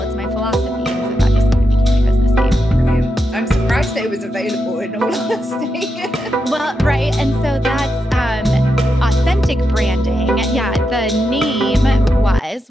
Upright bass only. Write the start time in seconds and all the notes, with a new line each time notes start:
Already playing: C2
1.19 G1
2.52 A1
2.71 E1
3.50 A1
6.80 A1
8.45 C2
11.74 G1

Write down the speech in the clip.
it's my philosophy. And so that just kind of became my business name. Brilliant. I'm surprised that it was available in all honesty. well, right. And so that's um authentic branding yeah the name was